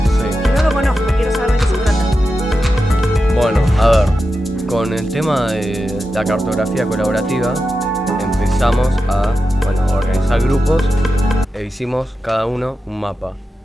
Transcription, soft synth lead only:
0.06 0.30 A4 loud
0.32 0.85 C#5 loud
0.83 0.97 B4 loud
0.97 1.53 A4 medium
1.51 1.61 B4 medium
1.60 1.70 A4 medium
1.69 1.79 F#4 medium
1.78 1.87 A4 medium
2.13 2.41 F#4 loud
2.39 2.90 B4 loud
2.91 3.64 A4 loud

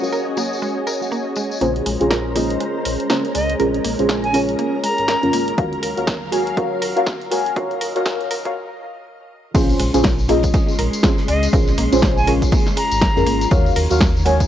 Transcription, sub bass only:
1.61 1.81 A#1 medium
1.86 1.97 A#1 medium
2.01 2.57 A#1 medium
2.85 2.96 A#1 loud
3.35 3.55 C#2 medium
3.60 3.80 A#1 loud
3.84 3.96 A#1 medium
3.99 4.55 A#1 medium
4.98 5.16 G#1 loud
5.23 5.31 F2 medium
5.33 5.53 G#1 medium
5.58 5.78 D#2 loud
5.83 5.94 D#2 medium
5.97 6.53 D#2 loud
6.82 6.93 D#2 loud
7.32 7.52 F#2 medium
7.56 7.76 D#2 loud
7.81 7.92 D#2 medium
7.96 8.52 D#2 loud
9.55 9.75 A#1 loud
9.79 9.91 A#1 medium
9.94 10.50 A#1 loud
10.79 10.90 A#1 loud
11.28 11.48 C#2 medium
11.53 11.73 A#1 loud
11.78 11.89 A#1 medium
11.92 12.48 A#1 loud
12.92 13.10 G#1 loud
13.16 13.24 F2 medium
13.27 13.47 G#1 medium
13.51 13.71 D#2 loud
13.76 13.87 D#2 medium
13.91 14.47 D#2 loud

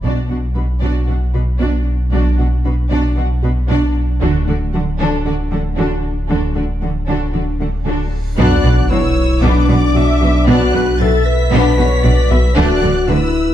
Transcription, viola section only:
0.05 0.29 D4 soft
0.05 0.29 F#4 soft
0.30 0.39 D4 soft
0.30 0.38 F#4 soft
0.57 0.65 D4 soft
0.57 0.65 F#4 soft
0.82 1.07 D4 soft
0.82 1.07 F#4 soft
1.08 1.16 D4 soft
1.08 1.16 F#4 soft
1.34 1.42 D4 soft
1.34 1.42 F#4 soft
1.60 1.85 D4 medium
1.60 1.85 F#4 medium
2.12 2.37 D4 medium
2.12 2.37 F#4 medium
2.38 2.46 D4 soft
2.38 2.47 F#4 soft
2.65 2.73 D4 soft
2.65 2.73 F#4 soft
2.90 3.15 D4 medium
2.90 3.15 F#4 soft
3.17 3.25 D4 soft
3.17 3.25 F#4 soft
3.43 3.51 D4 soft
3.43 3.51 F#4 soft
3.69 3.93 D4 medium
3.69 3.94 F#4 medium
4.22 4.46 D4 medium
4.22 4.46 F#4 medium
4.48 4.56 D4 soft
4.48 4.56 F#4 soft
4.73 4.81 D4 soft
4.73 4.82 F#4 soft
4.99 5.24 D4 medium
4.99 5.24 F#4 soft
5.25 5.33 D4 soft
5.25 5.33 F#4 soft
5.52 5.60 D4 soft
5.52 5.60 F#4 soft
5.77 6.02 D4 medium
5.77 6.02 F#4 medium
6.30 6.54 D4 medium
6.30 6.54 F#4 soft
6.56 6.64 D4 soft
6.56 6.64 F#4 soft
6.82 6.90 D4 soft
6.82 6.90 F#4 soft
7.09 7.33 D4 soft
7.09 7.33 F#4 soft
7.35 7.43 D4 soft
7.35 7.43 F#4 soft
7.61 7.69 D4 soft
7.61 7.69 F#4 soft
7.87 8.11 D4 medium
7.87 8.11 F#4 soft
8.39 8.87 D5 medium
8.91 9.42 C#5 medium
9.44 9.70 B4 medium
9.70 9.96 D5 medium
9.96 10.48 E5 loud
10.48 10.73 D5 medium
10.73 11.00 B4 medium
11.00 11.52 E5 medium
11.52 11.78 D5 medium
11.78 12.04 C#5 medium
12.04 12.30 D5 medium
12.30 12.56 E5 medium
12.57 13.08 D5 medium
13.09 13.53 B4 medium

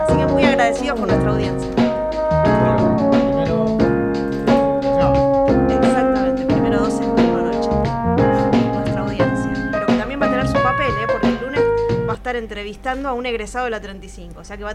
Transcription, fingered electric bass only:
0.08 0.39 D#2 medium
1.10 1.40 C2 loud
2.31 2.43 D#2 medium
2.45 2.75 B1 loud
2.78 3.08 A1 medium
3.80 4.10 A#1 medium
5.00 5.13 C2 medium
5.48 5.78 C#2 loud
6.49 6.79 A#1 loud
7.71 7.83 C#2 medium
8.04 8.17 F2 medium
8.18 8.48 A#2 loud
8.52 8.82 A#2 loud
8.87 9.16 A#1 medium
9.20 9.79 A#1 loud
10.40 10.53 C2 medium
10.55 10.84 A#1 medium
11.55 11.85 G#1 medium
11.89 12.15 A#1 loud

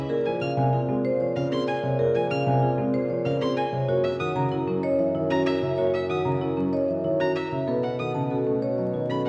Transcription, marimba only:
0.10 0.30 G#4 medium
0.26 0.46 C5 medium
0.42 0.62 G#4 medium
0.73 0.93 F4 medium
0.89 1.09 C4 medium
1.05 1.25 C5 medium
1.36 1.57 F4 medium
1.52 1.72 G#4 medium
1.68 1.88 A#4 medium
1.99 2.20 G#4 medium
2.15 2.35 C5 medium
2.31 2.51 G#4 medium
2.62 2.83 F4 medium
2.78 2.99 C4 medium
2.94 3.14 C5 medium
3.25 3.46 F4 medium
3.41 3.62 G#4 medium
3.57 3.78 A#4 medium
3.88 4.09 F#4 medium
4.20 4.41 F#4 medium
4.52 4.72 E4 medium
4.68 4.88 C#4 medium
4.83 5.04 C#5 loud
5.15 5.35 E4 medium
5.31 5.51 F#4 medium
5.47 5.67 A#4 medium
5.78 5.99 F#4 medium
6.10 6.30 F#4 medium
6.41 6.62 E4 medium
6.57 6.78 C#4 medium
6.73 6.93 C#5 medium
7.04 7.25 E4 medium
7.20 7.41 F#4 medium
7.36 7.56 A#4 medium
7.68 7.88 A4 medium
7.99 8.20 A4 medium
8.31 8.51 F#4 medium
8.47 8.67 C#4 medium
8.62 8.83 C#5 medium
8.94 9.14 F#4 medium
9.10 9.28 A4 medium

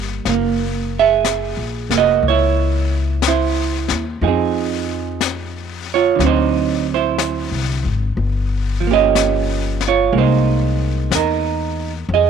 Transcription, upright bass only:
0.00 0.21 G1 medium
0.25 1.53 F#1 medium
1.57 1.88 A#1 soft
1.89 2.20 F1 medium
2.23 3.86 C#2 medium
3.90 4.19 D#2 medium
4.21 6.15 F2 medium
6.19 7.46 D2 medium
7.51 7.81 C2 soft
7.84 8.14 G#1 medium
8.17 10.09 G1 medium
10.13 11.07 C2 medium
11.11 12.05 E2 medium
12.09 12.29 F2 medium

